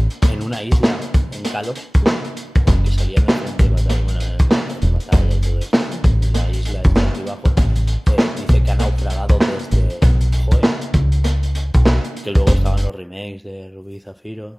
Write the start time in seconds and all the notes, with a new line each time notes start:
0.10 closed hi-hat
0.22 kick, closed hi-hat
0.41 closed hi-hat
0.53 closed hi-hat
0.71 kick, closed hi-hat
0.83 snare
1.02 closed hi-hat
1.14 kick, closed hi-hat
1.32 closed hi-hat
1.45 closed hi-hat
1.63 closed hi-hat
1.75 closed hi-hat
1.94 kick, closed hi-hat
2.06 snare
2.25 closed hi-hat
2.37 closed hi-hat
2.55 kick, closed hi-hat
2.67 F#1, kick, closed hi-hat
2.86 closed hi-hat
2.98 closed hi-hat
3.16 kick, closed hi-hat
3.28 snare
3.47 closed hi-hat
3.59 A1, kick, closed hi-hat
3.77 closed hi-hat
3.90 closed hi-hat
4.08 closed hi-hat
4.20 closed hi-hat
4.39 kick, closed hi-hat
4.51 snare
4.69 closed hi-hat
4.82 E1, closed hi-hat
5.00 closed hi-hat
5.12 F#1, kick, closed hi-hat
5.31 closed hi-hat
5.43 closed hi-hat
5.61 closed hi-hat
5.73 snare
5.92 closed hi-hat
6.04 A1, kick, closed hi-hat
6.22 closed hi-hat
6.34 closed hi-hat
6.53 closed hi-hat
6.65 closed hi-hat
6.84 F#1, kick, closed hi-hat
6.96 snare
7.14 closed hi-hat
7.27 closed hi-hat
7.45 kick, closed hi-hat
7.57 A1, kick, closed hi-hat
7.76 closed hi-hat
7.87 closed hi-hat
8.06 kick, closed hi-hat
8.18 snare
8.36 closed hi-hat
8.49 B1, kick, closed hi-hat
8.67 closed hi-hat
8.79 closed hi-hat
8.98 closed hi-hat
9.10 closed hi-hat
9.29 kick, closed hi-hat
9.40 snare
9.59 closed hi-hat
9.71 A1, closed hi-hat
9.90 closed hi-hat
10.02 B1, kick, closed hi-hat
10.21 closed hi-hat
10.32 closed hi-hat
10.51 kick, closed hi-hat
10.63 snare
10.81 closed hi-hat
10.94 C#2, kick, closed hi-hat
11.12 closed hi-hat
11.24 closed hi-hat
11.43 closed hi-hat
11.55 closed hi-hat
11.74 B1, kick, closed hi-hat
11.85 snare
12.04 closed hi-hat
12.16 closed hi-hat
12.35 kick, closed hi-hat
12.47 F#1, kick, closed hi-hat
12.65 closed hi-hat
12.77 closed hi-hat